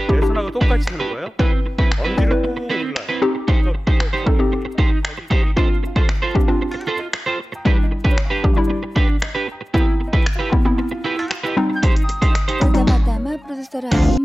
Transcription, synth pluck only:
0.09 D4 E4 G4
0.22 D4 E4 G4
1.39 C4 E4 B4
2.17 C4 E4 D5
2.30 C4 E4 B4
3.22 C4 D#4 G4
4.26 C4 D#4 A4
4.39 C4 D#4 G4
5.57 C4 D4 F4
6.35 C4 D4 G4
6.48 C4 D4 F4
7.65 G3 D4 E4
8.44 G3 D4 G4
8.57 G3 D4 E4
9.74 B3 C4 E4
10.52 B3 C4 E4
10.65 B3 C4 E4
11.57 G3 C4 D#4
12.61 G3 C4 D#4
12.74 G3 C4 D#4
13.91 F3 C4 D4

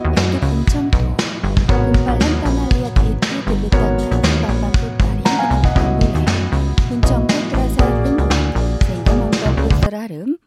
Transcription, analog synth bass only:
0.05 D#2
0.17 F#2
0.42 C#2
0.93 B1
1.43 G1
1.69 G#1
2.08 A#1
2.20 D#2
2.45 A#1
2.96 G#1
3.47 G1
3.72 G#1
4.11 A#1
4.23 D#2
4.49 A#1
5.00 G#1
5.50 C2
5.76 C#2
6.15 D#2
6.27 F#2
6.52 C#2
7.03 B1
7.54 A1
7.79 A#1
8.18 C#2
8.30 D2
8.55 A#1
9.06 G#1
9.45 C2
9.57 C#2
9.70 D2
9.83 D#2

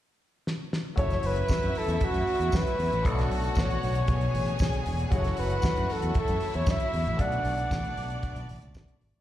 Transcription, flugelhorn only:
0.99 C#5
1.26 B4
1.78 A4
2.04 F#4
2.57 B4
3.07 A4
3.60 C#5
5.14 C#5
5.39 B4
5.92 A4
6.19 A4
6.55 C#5
6.71 E5
7.21 F#5

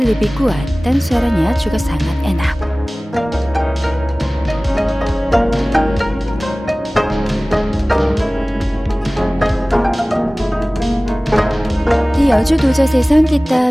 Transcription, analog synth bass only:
0.04 G#1
0.68 E2
1.12 C#2
3.33 C#2
4.21 C#2
4.45 G#1
4.65 G#1
7.10 D#1
7.73 C#2
8.17 F#1
10.39 F#1
11.27 F#1
11.51 E1
11.71 C#2

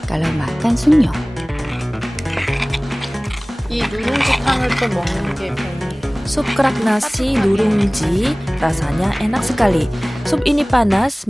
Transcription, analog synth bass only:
0.16 F#1
0.48 D2
0.70 B1
1.59 B1
2.16 F#1
2.48 C#2
3.71 G#1
4.03 E2
4.25 C#2
5.14 C#2
6.03 C#2
7.27 G#1
7.59 E2
7.81 C#2
8.70 C#2
9.36 G#1
9.59 B1
10.82 F#1

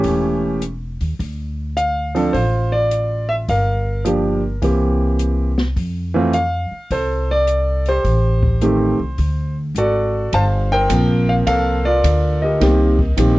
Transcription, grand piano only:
Already playing: E3 A3 C#4 G4
1.77 F5
2.15 F3 C4 D4 A4
2.33 F4 C5
2.72 D5
3.29 E5
3.49 A#4 F5
4.05 F3 A#3 D4 G4
4.62 E3 A#3 C4 G4
6.14 E3 A3 C4 F4
6.34 F5
6.92 A4 C5
7.31 D5
7.89 G4 C5
8.62 D#3 A3 C4 G4
9.78 F#4 A4 D5
10.34 C5 F5 A5
10.72 A#4 C5 G5
10.89 F3 A#3 C4 A#4
11.29 F5
11.47 A4 A#4 F5
11.85 F4 A#4 D5
12.42 G4 A#4 D#5
12.60 D#3 A#3 C4 G4
13.17 D#3 A#3 C4 G4

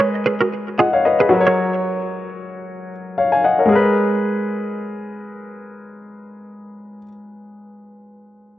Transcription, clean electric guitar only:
0.00 A#4
0.26 G#4 B4
0.41 F#4 A#4
0.79 F4 G#4
1.20 G#4 B4
1.47 A#4 C#5

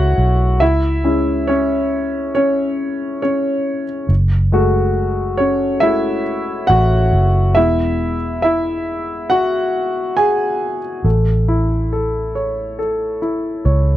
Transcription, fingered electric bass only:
Already playing: C#2
0.18 B1
0.61 C#2
4.09 F#1
6.70 A1
7.13 F#1
7.56 E1
11.04 A1
13.66 C#2

